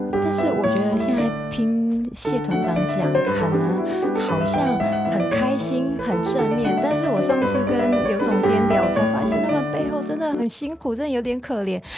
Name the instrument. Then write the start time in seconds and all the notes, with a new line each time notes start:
grand piano
0.13 G2 G4
0.38 G3 B3 E4 E5
0.64 A2 C#5
0.92 G3 A3 E4
1.00 E5
1.18 D3 A3 D4 D5
2.25 D3 A4
2.51 F#3 A3 D4 F#5
2.64 E5
2.76 D3 D5
2.89 E5
3.02 F#3 C4 D4 D5
3.15 C5
3.26 G2 B4
3.40 A4
3.52 G3 B3 D4 G4
3.65 F#4
3.78 E4
3.90 F#4
4.02 G3 B3 D4 G4
4.15 A4
4.29 G2 B4
4.41 E5
4.54 E3 B3 E4 G5
4.66 F#5
4.80 G#2 E5
4.92 F#5
5.05 E3 B3 E4 E5
5.20 D5
5.32 A2 C#5
5.60 E3 A3 E4
5.99 B4
6.11 E3 A3 E4 A4
6.26 G4
6.39 D3 A4
6.51 D5
6.65 F#3 A3 D4 F#5
6.77 E5
6.91 D3 D5
7.03 E5
7.17 F#3 C4 D4 D5
7.29 C5
7.42 G2 B4
7.54 C#5
7.67 G3 B3 D4 D5
7.79 E5
7.92 D5
8.05 C#5
8.19 G3 B3 D4 B4
8.31 A4
8.43 G2 G4
8.70 G3 B3 E4 E5
8.83 D5
8.96 A2 C#5
9.23 G3 A3 E4
9.32 E5
9.49 D3 D5
9.78 F#3 A3 D4
10.32 F#3 A3 D4